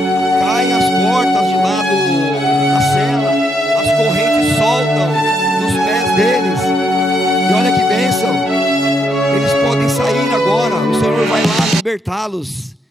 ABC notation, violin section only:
X:1
M:4/4
L:1/8
Q:"Swing 16ths" 1/4=142
K:F#m
V:1 name="Violin section"
f8 | g3 f4 e- | e8 | a3 g4 f- |
f8 | e3 c4 B- | B4 z4 |]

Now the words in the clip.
caem as portas de lá do, da cela, as correntes soltam dos pés deles. E olha que bênção, eles podem sair agora, o Senhor vai lá libertá-los.